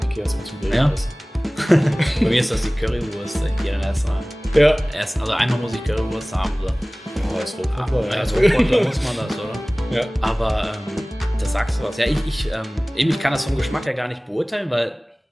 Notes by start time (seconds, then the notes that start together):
Already playing: A3 C#4 A4
0.02 A1 G4, kick, closed hi-hat, ride, low conga
0.15 closed hi-hat
0.25 A1 A3 C#4 E4 G4 B4, kick, closed hi-hat, ride
0.38 snare
0.49 closed hi-hat, ride
0.62 E1, snare, closed hi-hat
0.73 snare, clap, closed hi-hat, ride
0.86 ride
0.97 E1, closed hi-hat, ride, high conga
1.10 closed hi-hat
1.20 closed hi-hat, ride
1.35 E4, kick
1.45 C#4, snare, closed hi-hat, ride
1.58 G3, snare, closed hi-hat, ride, high conga
1.68 G3, snare, clap, closed hi-hat, ride
1.82 A3, snare, ride, muted conga
1.92 G4, closed hi-hat, ride, low conga
2.06 kick, closed hi-hat, high conga
2.16 A3 B4, kick, closed hi-hat, ride
2.31 B4, snare
2.40 A4, snare, closed hi-hat, ride, muted conga
2.53 E1, snare, closed hi-hat, ride
2.64 snare, clap, closed hi-hat, ride
2.87 E1, kick, closed hi-hat, ride, high conga
3.01 snare, closed hi-hat, high conga
3.12 closed hi-hat, ride
3.25 E4 G4, snare, muted conga
3.35 A1 E4 G4, snare, closed hi-hat, ride, high conga
3.49 A3, closed hi-hat
3.59 E4, snare, clap, closed hi-hat, ride
3.73 C#2 C#4
3.82 G3, closed hi-hat, ride, high conga, low conga
3.96 A1, kick, closed hi-hat
4.07 A1 A3 C#4 E4 G4 B4, kick, closed hi-hat, ride
4.20 snare
4.31 closed hi-hat, ride
4.44 E1, snare, closed hi-hat
4.54 snare, clap, closed hi-hat, ride
4.68 ride
4.78 E1, closed hi-hat, ride, high conga
4.92 closed hi-hat
5.02 closed hi-hat, ride
5.15 E4, kick
5.26 C#4, closed hi-hat, ride
5.39 G3, closed hi-hat, high conga
5.50 G3, snare, clap, closed hi-hat, ride
5.63 A3, muted conga
5.73 G4, closed hi-hat, ride, low conga
5.86 kick, closed hi-hat, high conga
5.97 A3 C#4 E4 G4 B4 C#5, kick, closed hi-hat, ride
6.10 B4, snare
6.21 closed hi-hat, ride, muted conga
6.34 E1, kick, closed hi-hat
6.44 snare, clap, closed hi-hat, ride
6.68 E1, kick, closed hi-hat, ride
6.82 snare, closed hi-hat
6.92 closed hi-hat, ride
7.06 E4, snare
7.16 A1 C#4 B4, snare, closed hi-hat, ride, high conga
7.23 snare, ride
7.29 G3, snare, closed hi-hat, ride
7.35 snare, ride
7.40 G3, clap, closed hi-hat, ride
7.53 A3
7.63 A1 G4, kick, closed hi-hat, ride, low conga
7.78 closed hi-hat
7.87 A1 A3 C#4 E4 G4 B4, kick, closed hi-hat, ride
8.01 snare
8.11 closed hi-hat, ride
8.25 E1, snare, closed hi-hat
8.35 snare, clap, closed hi-hat, ride
8.49 ride
8.59 E1, closed hi-hat, ride, high conga
8.73 closed hi-hat
8.83 closed hi-hat, ride
8.96 E4, kick
9.07 C#4, closed hi-hat, ride
9.20 G3, closed hi-hat, high conga
9.30 G3, snare, clap, closed hi-hat, ride
9.44 A3, muted conga
9.54 G4, closed hi-hat, ride, low conga
9.68 kick, closed hi-hat, high conga
9.78 A3 C#4 E4 G4 B4 C#5, kick, closed hi-hat, ride
9.91 B4, snare
10.02 A4, closed hi-hat, ride, muted conga
10.16 E1, kick, closed hi-hat
10.26 snare, clap, closed hi-hat, ride
10.50 E1, kick, closed hi-hat, ride
10.63 snare, closed hi-hat
10.74 closed hi-hat, ride
10.87 E4 G4, snare
10.97 G3 G4, snare, closed hi-hat, ride, high conga
11.11 A1 A3, closed hi-hat
11.21 A1 A4, clap, closed hi-hat, ride
11.34 A3
11.45 D4, closed hi-hat, ride, low conga
11.59 closed hi-hat
11.68 A1 A3 C#4 E4 G4 A4 B4, kick, closed hi-hat, ride
11.83 snare
11.93 closed hi-hat, ride
12.06 E1, snare, closed hi-hat
12.16 snare, clap, closed hi-hat, ride
12.30 ride
12.39 E1, closed hi-hat, ride, high conga
12.53 closed hi-hat
12.64 closed hi-hat, ride
12.77 E4, kick
12.87 C#4, closed hi-hat, ride
13.01 G3, closed hi-hat, high conga
13.11 G3, snare, clap, closed hi-hat, ride
13.25 A3, muted conga
13.35 G4, closed hi-hat, ride, low conga
13.49 kick, closed hi-hat, high conga
13.59 A3 C#4 E4 G4 B4 C#5, kick, closed hi-hat, ride
13.72 B4, snare
13.82 closed hi-hat, ride, muted conga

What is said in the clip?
Ich gehe erstmal zum Griechen ja. essen. Bei mir ist das die Currywurst. Ich gehe dann erstmal. Ja. Erst, also einmal muss ich Currywurst haben. So. Ja, als Hochmodler. Ja. Als Hochmodler muss man das, oder? Ja. Aber ähm, da sagst du was. Ja, ich, ich, ähm, eben, ich kann das vom Geschmack her gar nicht beurteilen, weil